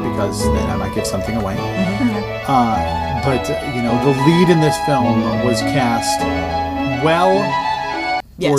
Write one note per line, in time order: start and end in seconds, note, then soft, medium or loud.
0.00 0.36 G#2 soft
0.00 0.39 G#2 soft
0.00 0.18 B3 soft
0.00 0.35 B3 soft
0.00 0.18 E4 soft
0.00 0.36 E4 soft
0.00 0.18 G#4 soft
0.00 0.36 G#4 soft
0.40 0.86 D2 soft
0.40 0.87 D2 soft
0.40 0.46 G#4 medium
0.40 0.54 B4 soft
0.40 0.57 B4 medium
0.55 0.69 A4 soft
0.55 0.69 C#5 soft
0.55 0.68 C#5 soft
0.69 0.98 B4 soft
0.69 0.77 D5 medium
0.69 0.98 D5 soft
0.97 1.42 A3 soft
0.97 1.26 C#5 soft
0.97 1.05 E5 soft
0.97 1.27 E5 soft
1.26 1.56 D5 soft
1.26 1.34 F#5 soft
1.26 1.35 F#5 soft
1.55 2.02 A2 soft
1.55 2.40 D4 soft
1.55 2.41 F#4 soft
1.55 1.70 A4 medium
1.55 2.41 A4 soft
1.55 1.70 D5 medium
1.55 1.62 D5 soft
1.70 1.85 C#5 soft
1.70 1.86 E5 medium
1.70 1.85 E5 soft
1.84 2.14 D5 medium
1.84 2.13 F#5 medium
1.84 2.14 F#5 soft
2.14 2.57 A3 soft
2.14 2.29 A4 soft
2.14 2.28 D5 medium
2.14 2.29 D5 soft
2.28 2.43 C#5 soft
2.28 2.44 E5 soft
2.42 2.72 D5 soft
2.42 2.72 F#5 medium
2.42 2.72 F#5 soft
2.73 3.18 E2 soft
2.73 3.19 E2 soft
2.73 2.87 E5 medium
2.73 2.87 G#5 soft
2.73 2.89 G#5 medium
2.87 3.02 F#5 soft
2.87 3.01 A5 soft
2.87 3.01 A5 medium
3.01 3.07 E5 medium
3.01 3.18 G#5 medium
3.01 3.16 G#5 soft
3.16 3.30 D5 soft
3.16 3.30 F#5 soft
3.16 3.33 F#5 medium
3.30 3.74 D4 soft
3.30 3.38 B4 soft
3.30 3.59 E5 soft
3.30 3.61 E5 medium
3.59 3.88 D5 soft
3.59 3.88 F#5 soft
3.59 3.89 F#5 medium
3.88 4.34 B2 medium
3.88 4.33 B2 soft
3.88 4.72 D4 soft
3.88 4.72 E4 soft
3.88 4.72 G#4 soft
3.88 4.02 E5 medium
3.88 4.05 G#5 medium
3.88 4.03 G#5 medium
4.03 4.17 F#5 medium
4.03 4.19 A5 medium
4.03 4.18 A5 medium
4.17 4.45 G#5 medium
4.17 4.25 B5 soft
4.17 4.48 B5 medium
4.46 4.89 D4 soft
4.46 5.04 E5 medium
4.46 5.03 G#5 soft
4.46 5.06 G#5 medium
5.03 5.50 A2 medium
5.03 5.50 A2 soft
5.03 5.17 A4 medium
5.03 5.21 C#5 medium
5.03 5.18 C#5 soft
5.17 5.32 B4 soft
5.17 5.33 D5 soft
5.17 5.34 D5 medium
5.33 5.62 C#5 medium
5.33 5.63 E5 medium
5.33 5.62 E5 soft
5.61 6.05 C#4 soft
5.61 5.91 D5 medium
5.61 5.92 F#5 medium
5.61 5.90 F#5 medium
5.90 6.19 E5 medium
5.90 6.19 G#5 medium
5.90 6.22 G#5 medium
6.19 6.65 E2 soft
6.19 7.03 C#4 soft
6.19 7.03 E4 soft
6.19 7.03 A4 soft
6.19 6.34 C#5 medium
6.19 6.33 E5 medium
6.19 6.34 E5 medium
6.34 6.49 D5 soft
6.34 6.48 F#5 medium
6.34 6.41 F#5 medium
6.48 6.58 E5 medium
6.48 6.56 G#5 soft
6.48 6.77 G#5 medium
6.77 7.20 C#4 soft
6.77 6.84 C#5 soft
6.77 6.95 E5 medium
6.77 6.92 E5 soft
6.92 7.06 D5 medium
6.92 7.06 F#5 medium
6.92 7.08 F#5 medium
7.06 7.35 E5 soft
7.06 7.34 G#5 medium
7.35 7.80 C#3 soft
7.35 7.81 C#3 medium
7.35 7.50 E5 medium
7.35 7.49 A5 medium
7.50 7.65 G#5 medium
7.50 7.55 B5 medium
7.50 7.63 B5 medium
7.64 7.79 F#5 medium
7.64 7.78 A5 medium
7.79 7.93 E5 medium
7.79 7.91 G#5 medium
7.79 7.93 G#5 soft
7.91 8.20 E4 medium
7.91 8.20 D5 medium
7.91 8.20 F#5 medium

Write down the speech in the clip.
because then I might give something away. Uh, but uh, you know, the lead in this film was cast well for